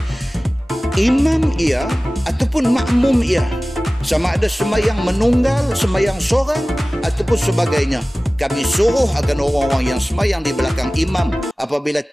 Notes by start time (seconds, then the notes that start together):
0.09 high conga
0.21 F1, open hi-hat
0.34 A#1, closed hi-hat, low conga
0.45 kick, closed hi-hat
0.69 C4 E4 F4 A4, open hi-hat, high conga
0.83 D2 C4 E4 F4 A4, closed hi-hat
0.93 kick, clap, closed hi-hat
1.07 C4 E4 F4 A4, low conga
1.18 D2, open hi-hat
1.25 closed hi-hat
1.32 closed hi-hat, high conga
1.42 C4 E4 F4 A4, kick, closed hi-hat
1.56 D1, low conga
1.67 kick, open hi-hat
1.81 A1 C4 E4 F4 A4, closed hi-hat
1.91 kick, clap, closed hi-hat
2.04 C4 E4 F4 A4, high conga
2.16 C2, open hi-hat
2.29 D2, closed hi-hat
2.40 kick, closed hi-hat
2.64 C4 E4 F4 A4, open hi-hat, high conga
2.78 D2 C4 E4 F4 A4, closed hi-hat
2.88 kick, clap, closed hi-hat
3.02 C4 E4 F4 A4, low conga
3.13 D2, kick, open hi-hat
3.20 closed hi-hat
3.27 closed hi-hat, high conga
3.37 C4 E4 F4 A4, kick, closed hi-hat
3.51 D1 C4 E4 F4 C5
3.62 open hi-hat
3.76 A1 C4 E4 F4 A4, closed hi-hat
3.86 kick, clap, closed hi-hat
4.00 high conga
4.11 C2, open hi-hat
4.24 D2, closed hi-hat, low conga
4.35 kick, closed hi-hat
4.59 C4 D4 F4 A4, open hi-hat, high conga
4.73 A#1 C4 D4 F4 A4, closed hi-hat
4.83 kick, clap, closed hi-hat
4.98 C4 D4 F4 A4, low conga
5.08 A#1, open hi-hat
5.15 closed hi-hat
5.22 closed hi-hat, high conga
5.33 C4 D4 F4 A4, kick, closed hi-hat
5.47 A#2, low conga
5.57 kick, open hi-hat
5.71 F2 C4 D4 F4 A4, closed hi-hat
5.81 kick, clap, closed hi-hat
5.95 C4 D4 F4 A4, high conga
6.06 F1, open hi-hat
6.20 A#1, closed hi-hat
6.30 kick, closed hi-hat
6.55 C4 D4 F4 A4, open hi-hat, high conga
6.68 A#1 C4 D4 F4 A4, closed hi-hat
6.79 kick, clap, closed hi-hat
6.93 C4 D4 F4 A4, low conga
7.04 A#1, kick, open hi-hat
7.10 closed hi-hat
7.17 closed hi-hat, high conga
7.28 C4 D4 F4 A4, kick, closed hi-hat
7.41 A#2 C4 D4 F4 A#4
7.52 open hi-hat
7.66 F2 C4 D4 F4 A4, closed hi-hat
7.76 kick, clap, closed hi-hat
7.90 high conga
8.01 F1, open hi-hat
8.14 A#1, closed hi-hat, low conga
8.26 kick, closed hi-hat
8.50 C4 E4 F4 A4, open hi-hat, high conga
8.63 D2 C4 E4 F4 A4, closed hi-hat
8.74 kick, clap, closed hi-hat
8.88 C4 E4 F4 A4, low conga
8.99 D2, open hi-hat
9.06 closed hi-hat
9.12 closed hi-hat, high conga
9.23 C4 E4 F4 A4, kick, closed hi-hat
9.36 D1, low conga
9.47 kick, open hi-hat
9.61 A1 C4 E4 F4 A4, closed hi-hat
9.71 kick, clap, closed hi-hat
9.86 C4 E4 F4 A4, high conga
9.96 C2, open hi-hat
10.10 D2, closed hi-hat
10.21 kick, closed hi-hat
10.45 C4 E4 F4 A4, open hi-hat, high conga
10.59 D2 C4 E4 F4 A4, closed hi-hat
10.69 kick, clap, closed hi-hat
10.83 C4 E4 F4 A4, low conga
10.94 D2, kick, open hi-hat
11.01 closed hi-hat
11.08 closed hi-hat, high conga
11.18 C4 E4 F4 A4, kick, closed hi-hat, swell
11.32 D1 C4 E4 F4 C5
11.43 C4 E4 F4 A4, open hi-hat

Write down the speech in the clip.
Imam ia ataupun makmum ia. Sama ada sembahyang menunggal, sembahyang seorang ataupun sebagainya. Kami suruh akan orang-orang yang sembahyang di belakang imam. Apabila